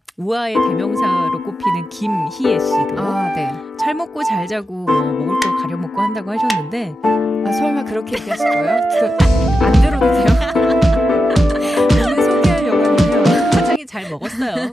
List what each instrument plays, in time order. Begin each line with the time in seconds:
0.55 grand piano B3 C4 E4 A4, flute C6
0.96 flute C6
1.63 flute B5
2.04 flute A5
2.44 grand piano B3 D4 G4 A4
2.72 flute A5
3.12 flute G5
3.79 flute A5
4.20 flute A5
4.88 grand piano B3 C4 E4 A4, flute C6
5.28 flute C6
5.42 finger snap
5.96 flute B5
6.36 flute A5
6.50 finger snap
7.04 grand piano A3 D4 F4 A4, flute A5
7.44 flute G5
8.39 soft synth lead D5, flute F5
8.66 flute E5, soft synth lead F5
8.93 flute D5, soft synth lead E5
9.20 grand piano B3 C4 E4 A4, kick, snare, crash, impact, riser
9.48 soft synth lead G5
9.60 grand piano B3 C4 E4 A4
9.74 kick, snare
10.01 grand piano B3 C4 E4 B4, soft synth lead F5
10.28 soft synth lead E5, kick, snare
10.55 grand piano B3 C4 E4 A4, soft synth lead E5
10.82 kick, snare
10.96 grand piano B3 C4 E4 A4
11.09 grand piano B3 D4 G4 A4
11.36 soft synth lead D5, kick, snare, closed hi-hat
11.50 closed hi-hat
11.64 soft synth lead D5
11.77 grand piano B3 D4 G4 B4, closed hi-hat
11.90 soft synth lead D5, kick, snare, closed hi-hat
12.04 closed hi-hat
12.17 grand piano B3 D4 G4 A4, soft synth lead D5
12.31 closed hi-hat
12.44 kick, snare, closed hi-hat
12.58 closed hi-hat
12.72 grand piano B3 D4 G4 A4, soft synth lead D5
12.85 closed hi-hat
12.98 kick, snare, closed hi-hat
13.12 grand piano B3 D4 G4 A4, closed hi-hat
13.25 soft synth lead F5, snare
13.39 closed hi-hat
13.52 grand piano B3 C4 E4 A4, kick, snare, closed hi-hat, shaker
13.66 closed hi-hat, shaker